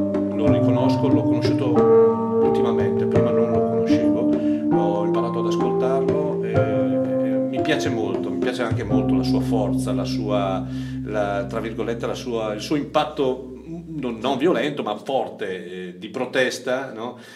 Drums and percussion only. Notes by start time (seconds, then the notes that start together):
0.14 kendang slap, kendang high
0.32 kendang slap
0.47 kendang low
0.63 kendang slap
0.80 kendang slap
0.96 kendang slap
1.11 kendang low
1.45 kendang slap, kendang high, kendang low
1.62 kendang slap
1.78 kendang high
1.95 kendang slap
2.10 kendang slap
2.45 kendang slap, kendang high
2.80 kendang slap, kendang low
2.97 kendang slap
3.15 kendang high, kendang low
3.36 kendang slap
3.55 kendang slap, kendang low
3.74 kendang slap
3.92 kendang low
4.33 kendang slap, kendang high
4.95 kendang slap
5.17 kendang slap
5.61 kendang slap, kendang high
6.09 kendang slap, kendang high, kendang low
6.33 kendang slap
6.56 kendang low
6.81 kendang slap
7.05 kendang slap
7.32 kendang slap
7.59 kendang low
7.85 kendang low
8.14 kendang high
8.42 kendang high
8.71 kendang low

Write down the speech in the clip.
lo riconosco, l'ho conosciuto mm, ultimamente, prima non lo conoscevo, ho imparato ad ascoltarlo, eh, eh, mi piace molto, mi piace anche molto la sua forza, la sua, la- la sua- il suo impatto mm, non, non violento ma forte eh, di protesta no?